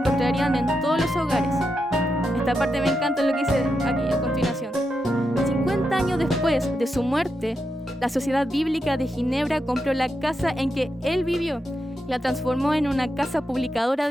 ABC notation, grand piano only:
X:1
M:11/8
L:1/8
Q:1/4=96
K:Bbm
V:1 name="Grand piano"
D2 E2 D F E B, B, E D | D2 E2 D F D B, B, E D | D2 E2 D F E B, B, E D | D2 E2 D F E D D F E |]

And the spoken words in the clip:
encontrarían en todos los hogares. Esta parte me encanta lo que dice aquí a continuación. 50 años después de su muerte, la Sociedad Bíblica de Ginebra compró la casa en que él vivió y la transformó en una casa publicadora